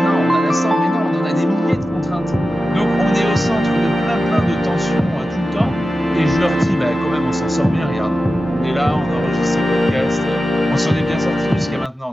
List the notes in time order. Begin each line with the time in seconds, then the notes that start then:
Already playing: F3 C4 D4 E4 A4
0.30 C6
0.50 D6
0.71 A5
1.73 G1 F3 A#3 D4 G4 A#4
2.34 G1
3.36 G1
4.18 D2
4.38 G1
4.99 D2 C4 E4 A4
5.60 D2
6.62 D2
7.64 D2
8.26 G1 A#3 D4 G4 A#4
8.87 G1
9.89 G1
10.71 D2
10.91 G1
11.52 D2 F3 C4 E4 A4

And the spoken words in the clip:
Non, on en a cent. Mais non, on en a des milliers de contraintes. Donc, on est au centre de plein, plein de tensions euh, tout le temps. Et je leur dis, ben, quand même, on s'en sort bien, regarde. On est là, on enregistre ce podcast. Euh, on s'en est bien sorti jusqu'à maintenant.